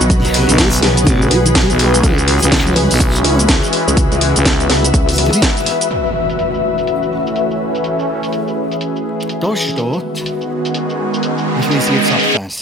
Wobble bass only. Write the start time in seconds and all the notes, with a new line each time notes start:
0.01 B1
0.25 B1
0.83 B1
1.31 B1
2.76 C#2
3.25 C#2
3.88 C#2
4.12 C#2
4.70 C#2
4.94 C#2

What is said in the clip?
ich lese, höre und bewahre es. Ich nehme es zu mir. Das Dritte. Da steht, ich lese jetzt ab Vers